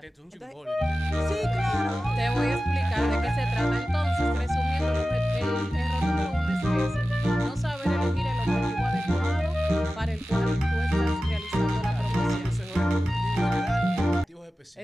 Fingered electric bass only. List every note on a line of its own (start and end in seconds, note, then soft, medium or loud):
0.81 1.30 D#2 medium
1.43 1.67 A#1 medium
1.73 1.98 G2 medium
2.04 2.53 A#1 medium
2.65 2.90 F2 medium
2.96 3.20 D2 medium
3.27 3.76 A#1 medium
3.88 4.12 F2 medium
4.18 4.43 D2 medium
4.49 4.98 D#2 medium
5.10 5.35 A#1 medium
5.41 5.65 G2 medium
5.71 6.20 D#2 medium
6.33 6.45 D#2 medium
6.63 6.88 A#1 medium
6.94 7.43 A#1 medium
7.55 7.67 A#1 medium
7.86 8.17 F2 medium
8.16 8.65 A#1 medium
8.77 8.90 A#1 medium
9.08 9.39 F2 medium
9.39 9.88 D#2 medium
10.00 10.12 D#2 medium
10.31 10.61 A#1 medium
10.61 11.10 D#2 medium
11.22 11.35 D#2 medium
11.53 11.78 A#1 medium
11.83 12.32 A#1 loud
12.44 12.57 A#1 medium
12.75 13.07 F2 medium
13.06 13.55 A#1 medium
13.67 13.79 A#1 medium
13.98 14.24 F2 medium